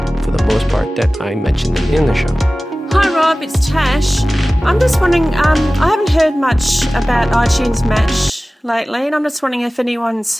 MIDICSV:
0, 0, Header, 1, 6, 480
1, 0, Start_track
1, 0, Key_signature, -6, "minor"
1, 0, Tempo, 631579
1, 1831, Time_signature, 4, 2, 24, 8
1, 6305, End_track
2, 0, Start_track
2, 0, Title_t, "Analog synth pad"
2, 0, Program_c, 0, 89
2, 0, Note_on_c, 0, 61, 83
2, 0, Note_on_c, 0, 65, 75
2, 0, Note_on_c, 0, 66, 75
2, 0, Note_on_c, 0, 80, 93
2, 6305, Note_off_c, 0, 61, 0
2, 6305, Note_off_c, 0, 65, 0
2, 6305, Note_off_c, 0, 66, 0
2, 6305, Note_off_c, 0, 80, 0
2, 6305, End_track
3, 0, Start_track
3, 0, Title_t, "Tine electric piano"
3, 0, Program_c, 1, 4
3, 294, Note_on_c, 1, 61, 85
3, 294, Note_on_c, 1, 65, 76
3, 294, Note_on_c, 1, 66, 76
3, 294, Note_on_c, 1, 73, 94
3, 500, Note_off_c, 1, 61, 0
3, 500, Note_off_c, 1, 65, 0
3, 500, Note_off_c, 1, 66, 0
3, 500, Note_off_c, 1, 73, 0
3, 1590, Note_on_c, 1, 61, 76
3, 1590, Note_on_c, 1, 65, 67
3, 1590, Note_on_c, 1, 66, 68
3, 1590, Note_on_c, 1, 70, 80
3, 1745, Note_off_c, 1, 61, 0
3, 1745, Note_off_c, 1, 65, 0
3, 1745, Note_off_c, 1, 66, 0
3, 1745, Note_off_c, 1, 70, 0
3, 1828, Note_on_c, 1, 61, 93
3, 1828, Note_on_c, 1, 65, 83
3, 1828, Note_on_c, 1, 70, 103
3, 1829, Note_on_c, 1, 66, 87
3, 1984, Note_off_c, 1, 61, 0
3, 1984, Note_off_c, 1, 65, 0
3, 1984, Note_off_c, 1, 66, 0
3, 1984, Note_off_c, 1, 70, 0
3, 2213, Note_on_c, 1, 73, 91
3, 2214, Note_on_c, 1, 61, 82
3, 2214, Note_on_c, 1, 65, 78
3, 2214, Note_on_c, 1, 66, 78
3, 2420, Note_off_c, 1, 61, 0
3, 2420, Note_off_c, 1, 65, 0
3, 2420, Note_off_c, 1, 66, 0
3, 2420, Note_off_c, 1, 73, 0
3, 3509, Note_on_c, 1, 65, 68
3, 3509, Note_on_c, 1, 66, 68
3, 3510, Note_on_c, 1, 61, 72
3, 3510, Note_on_c, 1, 70, 84
3, 3665, Note_off_c, 1, 61, 0
3, 3665, Note_off_c, 1, 65, 0
3, 3665, Note_off_c, 1, 66, 0
3, 3665, Note_off_c, 1, 70, 0
3, 3748, Note_on_c, 1, 61, 91
3, 3748, Note_on_c, 1, 66, 85
3, 3748, Note_on_c, 1, 70, 105
3, 3749, Note_on_c, 1, 65, 85
3, 3904, Note_off_c, 1, 61, 0
3, 3904, Note_off_c, 1, 65, 0
3, 3904, Note_off_c, 1, 66, 0
3, 3904, Note_off_c, 1, 70, 0
3, 4133, Note_on_c, 1, 61, 84
3, 4133, Note_on_c, 1, 66, 80
3, 4134, Note_on_c, 1, 65, 76
3, 4134, Note_on_c, 1, 73, 96
3, 4340, Note_off_c, 1, 61, 0
3, 4340, Note_off_c, 1, 65, 0
3, 4340, Note_off_c, 1, 66, 0
3, 4340, Note_off_c, 1, 73, 0
3, 5430, Note_on_c, 1, 61, 74
3, 5430, Note_on_c, 1, 65, 68
3, 5430, Note_on_c, 1, 66, 70
3, 5430, Note_on_c, 1, 70, 83
3, 5585, Note_off_c, 1, 61, 0
3, 5585, Note_off_c, 1, 65, 0
3, 5585, Note_off_c, 1, 66, 0
3, 5585, Note_off_c, 1, 70, 0
3, 5670, Note_on_c, 1, 61, 91
3, 5670, Note_on_c, 1, 65, 87
3, 5670, Note_on_c, 1, 66, 85
3, 5670, Note_on_c, 1, 70, 102
3, 5825, Note_off_c, 1, 61, 0
3, 5825, Note_off_c, 1, 65, 0
3, 5825, Note_off_c, 1, 66, 0
3, 5825, Note_off_c, 1, 70, 0
3, 6054, Note_on_c, 1, 61, 84
3, 6054, Note_on_c, 1, 65, 77
3, 6054, Note_on_c, 1, 66, 79
3, 6054, Note_on_c, 1, 73, 93
3, 6260, Note_off_c, 1, 61, 0
3, 6260, Note_off_c, 1, 65, 0
3, 6260, Note_off_c, 1, 66, 0
3, 6260, Note_off_c, 1, 73, 0
3, 6305, End_track
4, 0, Start_track
4, 0, Title_t, "Synth pluck"
4, 0, Program_c, 2, 84
4, 535, Note_on_c, 2, 70, 88
4, 596, Note_off_c, 2, 70, 0
4, 630, Note_on_c, 2, 70, 76
4, 723, Note_off_c, 2, 70, 0
4, 871, Note_on_c, 2, 68, 97
4, 1014, Note_off_c, 2, 68, 0
4, 1588, Note_on_c, 2, 66, 91
4, 1732, Note_off_c, 2, 66, 0
4, 2068, Note_on_c, 2, 63, 91
4, 2162, Note_off_c, 2, 63, 0
4, 2211, Note_on_c, 2, 63, 74
4, 2274, Note_off_c, 2, 63, 0
4, 2305, Note_on_c, 2, 63, 87
4, 2401, Note_off_c, 2, 63, 0
4, 2452, Note_on_c, 2, 63, 77
4, 2515, Note_off_c, 2, 63, 0
4, 6305, End_track
5, 0, Start_track
5, 0, Title_t, "Wobble bass"
5, 0, Program_c, 3, 39
5, 0, Note_on_c, 3, 27, 96
5, 272, Note_off_c, 3, 27, 0
5, 295, Note_on_c, 3, 27, 93
5, 375, Note_off_c, 3, 27, 0
5, 392, Note_on_c, 3, 30, 94
5, 616, Note_off_c, 3, 30, 0
5, 1111, Note_on_c, 3, 27, 94
5, 1815, Note_off_c, 3, 27, 0
5, 2791, Note_on_c, 3, 30, 92
5, 3153, Note_off_c, 3, 30, 0
5, 3177, Note_on_c, 3, 32, 94
5, 3496, Note_off_c, 3, 32, 0
5, 3511, Note_on_c, 3, 37, 96
5, 3736, Note_off_c, 3, 37, 0
5, 3751, Note_on_c, 3, 27, 96
5, 4113, Note_off_c, 3, 27, 0
5, 4136, Note_on_c, 3, 27, 92
5, 4216, Note_off_c, 3, 27, 0
5, 4231, Note_on_c, 3, 30, 97
5, 4456, Note_off_c, 3, 30, 0
5, 4951, Note_on_c, 3, 27, 99
5, 5655, Note_off_c, 3, 27, 0
5, 5672, Note_on_c, 3, 27, 97
5, 5896, Note_off_c, 3, 27, 0
5, 5911, Note_on_c, 3, 27, 98
5, 6033, Note_off_c, 3, 27, 0
5, 6056, Note_on_c, 3, 27, 96
5, 6136, Note_off_c, 3, 27, 0
5, 6151, Note_on_c, 3, 30, 95
5, 6305, Note_off_c, 3, 30, 0
5, 6305, End_track
6, 0, Start_track
6, 0, Title_t, "Drums"
6, 52, Note_on_c, 9, 42, 34
6, 128, Note_off_c, 9, 42, 0
6, 293, Note_on_c, 9, 42, 49
6, 295, Note_on_c, 9, 36, 106
6, 369, Note_off_c, 9, 42, 0
6, 371, Note_off_c, 9, 36, 0
6, 388, Note_on_c, 9, 38, 119
6, 388, Note_on_c, 9, 42, 63
6, 464, Note_off_c, 9, 38, 0
6, 464, Note_off_c, 9, 42, 0
6, 533, Note_on_c, 9, 38, 35
6, 533, Note_on_c, 9, 42, 33
6, 609, Note_off_c, 9, 38, 0
6, 609, Note_off_c, 9, 42, 0
6, 773, Note_on_c, 9, 42, 52
6, 776, Note_on_c, 9, 36, 102
6, 849, Note_off_c, 9, 42, 0
6, 852, Note_off_c, 9, 36, 0
6, 868, Note_on_c, 9, 42, 63
6, 944, Note_off_c, 9, 42, 0
6, 1110, Note_on_c, 9, 36, 61
6, 1186, Note_off_c, 9, 36, 0
6, 1252, Note_on_c, 9, 42, 51
6, 1328, Note_off_c, 9, 42, 0
6, 1348, Note_on_c, 9, 38, 121
6, 1348, Note_on_c, 9, 42, 64
6, 1424, Note_off_c, 9, 38, 0
6, 1424, Note_off_c, 9, 42, 0
6, 1494, Note_on_c, 9, 37, 52
6, 1494, Note_on_c, 9, 42, 35
6, 1570, Note_off_c, 9, 37, 0
6, 1570, Note_off_c, 9, 42, 0
6, 1733, Note_on_c, 9, 42, 49
6, 1809, Note_off_c, 9, 42, 0
6, 1828, Note_on_c, 9, 42, 60
6, 1830, Note_on_c, 9, 36, 111
6, 1904, Note_off_c, 9, 42, 0
6, 1906, Note_off_c, 9, 36, 0
6, 1973, Note_on_c, 9, 42, 33
6, 2049, Note_off_c, 9, 42, 0
6, 2213, Note_on_c, 9, 42, 48
6, 2215, Note_on_c, 9, 36, 101
6, 2289, Note_off_c, 9, 42, 0
6, 2291, Note_off_c, 9, 36, 0
6, 2308, Note_on_c, 9, 38, 111
6, 2308, Note_on_c, 9, 42, 60
6, 2384, Note_off_c, 9, 38, 0
6, 2384, Note_off_c, 9, 42, 0
6, 2454, Note_on_c, 9, 38, 34
6, 2454, Note_on_c, 9, 42, 34
6, 2530, Note_off_c, 9, 38, 0
6, 2530, Note_off_c, 9, 42, 0
6, 2693, Note_on_c, 9, 42, 48
6, 2695, Note_on_c, 9, 36, 103
6, 2709, Note_off_c, 9, 42, 0
6, 2709, Note_on_c, 9, 42, 40
6, 2741, Note_off_c, 9, 42, 0
6, 2741, Note_on_c, 9, 42, 26
6, 2757, Note_off_c, 9, 42, 0
6, 2757, Note_on_c, 9, 42, 22
6, 2771, Note_off_c, 9, 36, 0
6, 2772, Note_off_c, 9, 42, 0
6, 2772, Note_on_c, 9, 42, 18
6, 2788, Note_off_c, 9, 42, 0
6, 2788, Note_on_c, 9, 42, 61
6, 2864, Note_off_c, 9, 42, 0
6, 2932, Note_on_c, 9, 38, 35
6, 2932, Note_on_c, 9, 42, 35
6, 3008, Note_off_c, 9, 38, 0
6, 3008, Note_off_c, 9, 42, 0
6, 3173, Note_on_c, 9, 37, 52
6, 3173, Note_on_c, 9, 42, 48
6, 3249, Note_off_c, 9, 37, 0
6, 3249, Note_off_c, 9, 42, 0
6, 3267, Note_on_c, 9, 38, 52
6, 3267, Note_on_c, 9, 42, 63
6, 3305, Note_off_c, 9, 38, 0
6, 3305, Note_on_c, 9, 38, 68
6, 3341, Note_off_c, 9, 38, 0
6, 3341, Note_on_c, 9, 38, 80
6, 3343, Note_off_c, 9, 42, 0
6, 3377, Note_off_c, 9, 38, 0
6, 3377, Note_on_c, 9, 38, 95
6, 3413, Note_on_c, 9, 42, 36
6, 3415, Note_on_c, 9, 36, 98
6, 3453, Note_off_c, 9, 38, 0
6, 3489, Note_off_c, 9, 42, 0
6, 3491, Note_off_c, 9, 36, 0
6, 3653, Note_on_c, 9, 42, 50
6, 3729, Note_off_c, 9, 42, 0
6, 3748, Note_on_c, 9, 42, 62
6, 3750, Note_on_c, 9, 36, 109
6, 3824, Note_off_c, 9, 42, 0
6, 3826, Note_off_c, 9, 36, 0
6, 3893, Note_on_c, 9, 42, 34
6, 3969, Note_off_c, 9, 42, 0
6, 4134, Note_on_c, 9, 42, 49
6, 4136, Note_on_c, 9, 36, 100
6, 4210, Note_off_c, 9, 42, 0
6, 4212, Note_off_c, 9, 36, 0
6, 4229, Note_on_c, 9, 38, 116
6, 4229, Note_on_c, 9, 42, 63
6, 4305, Note_off_c, 9, 38, 0
6, 4305, Note_off_c, 9, 42, 0
6, 4374, Note_on_c, 9, 38, 33
6, 4374, Note_on_c, 9, 42, 34
6, 4450, Note_off_c, 9, 38, 0
6, 4450, Note_off_c, 9, 42, 0
6, 4614, Note_on_c, 9, 42, 53
6, 4615, Note_on_c, 9, 36, 101
6, 4690, Note_off_c, 9, 42, 0
6, 4691, Note_off_c, 9, 36, 0
6, 4709, Note_on_c, 9, 42, 67
6, 4785, Note_off_c, 9, 42, 0
6, 4951, Note_on_c, 9, 36, 60
6, 5027, Note_off_c, 9, 36, 0
6, 5094, Note_on_c, 9, 42, 53
6, 5170, Note_off_c, 9, 42, 0
6, 5189, Note_on_c, 9, 38, 118
6, 5189, Note_on_c, 9, 42, 66
6, 5265, Note_off_c, 9, 38, 0
6, 5265, Note_off_c, 9, 42, 0
6, 5333, Note_on_c, 9, 37, 55
6, 5333, Note_on_c, 9, 42, 36
6, 5409, Note_off_c, 9, 37, 0
6, 5409, Note_off_c, 9, 42, 0
6, 5573, Note_on_c, 9, 42, 49
6, 5649, Note_off_c, 9, 42, 0
6, 5668, Note_on_c, 9, 42, 67
6, 5671, Note_on_c, 9, 36, 109
6, 5744, Note_off_c, 9, 42, 0
6, 5747, Note_off_c, 9, 36, 0
6, 5814, Note_on_c, 9, 42, 36
6, 5890, Note_off_c, 9, 42, 0
6, 6053, Note_on_c, 9, 42, 52
6, 6056, Note_on_c, 9, 36, 103
6, 6129, Note_off_c, 9, 42, 0
6, 6132, Note_off_c, 9, 36, 0
6, 6150, Note_on_c, 9, 38, 114
6, 6150, Note_on_c, 9, 42, 66
6, 6226, Note_off_c, 9, 38, 0
6, 6226, Note_off_c, 9, 42, 0
6, 6305, End_track
0, 0, End_of_file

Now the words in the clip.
for the most part, that I mention them in the show. Hi, Rob. It's Tash. I'm just wondering. Um, I haven't heard much about iTunes Match lately, and I'm just wondering if anyone's